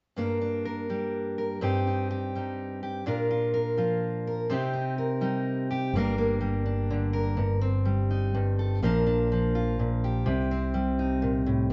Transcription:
0.16 G2 A#3 D4 A#4
0.41 D4
0.65 A#4
0.90 G3 D4
1.38 A#4
1.61 G2 C4 D#4 G4
1.87 D#4
2.11 G4
2.35 G3 D#4
2.83 G4
3.06 A#2 D4 F4 A#4
3.31 F4
3.54 A#4
3.77 F3 F4
4.27 A#4
4.50 C3 C4 D#4 G4
4.73 D#4
4.98 A#4
5.21 G3 D#4
5.71 G4
5.94 G1 G2 G3 A#3 D4
5.98 A#4
6.18 A#3
6.41 G3
6.66 D4
6.91 D3
7.13 A#4
7.37 G1 G2
7.61 C4
7.85 G3
8.11 D#4
8.35 G2
8.59 A4
8.82 A#1 A#2 F3 D4 F4 A#4
9.06 D4
9.32 F3
9.55 F4
9.79 A#2
10.04 G4
10.26 C2 C3
10.51 C4
10.74 G3
10.99 D#4
11.22 A#2
11.46 A2

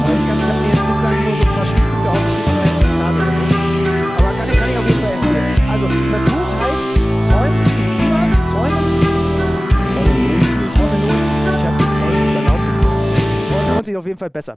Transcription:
Already playing: G3 A4 D5 A5
0.05 D2 D3 E4, closed hi-hat
0.39 G3 F#4, closed hi-hat
0.73 D4 G4, snare, closed hi-hat
1.08 A3 A4, closed hi-hat
1.41 A1 G3, kick, closed hi-hat
1.45 G4
1.77 D4, kick, closed hi-hat
2.13 A3 E4, snare
2.47 F#2 G3 D4, mid tom
2.64 E2, snare
2.80 E2 E3 E4 B4 E5 B5, kick, closed hi-hat
3.15 G3 F#4, closed hi-hat
3.50 E4 G4, snare, closed hi-hat
3.85 B3 F#4, closed hi-hat
4.03 G4
4.19 B1 B2 A4 F#5, kick, closed hi-hat
4.52 D#4 B4, kick, closed hi-hat
4.88 B3 E4, snare, closed hi-hat
5.22 B1 F#3 D4, closed hi-hat
5.56 C2 C3 C5 E5 C6, kick, closed hi-hat
5.90 G3 E4, closed hi-hat
6.25 E4 F#4, snare, closed hi-hat
6.61 C4 G4, closed hi-hat
6.95 A1 A2 C#5 A5 C#6, kick, closed hi-hat
7.30 E4 F#4, kick, closed hi-hat
7.62 C#4 F#4, closed hi-hat
7.66 snare
7.99 A1 A3 E4, closed hi-hat
8.31 E1 E3 F#4 B4 B5, kick, closed hi-hat
8.68 G3 G4, closed hi-hat
9.01 E4 G4, snare, closed hi-hat
9.36 B3 F#4, closed hi-hat
9.70 B1 G3 G4, kick, closed hi-hat
10.05 E4 A4, kick, closed hi-hat
10.41 B3 E4, snare, closed hi-hat
10.76 D2 D3 D4 A4 D5 A5, kick, closed hi-hat
11.09 D2 D3 E4, closed hi-hat
11.45 G3 F#4, closed hi-hat
11.79 D4 G4, snare, closed hi-hat
12.12 A3 A4, closed hi-hat
12.45 A1 G3 G4, kick, closed hi-hat
12.82 D4, kick, closed hi-hat
13.16 A3, snare, closed hi-hat
13.50 D2 G3, closed hi-hat
13.67 E2

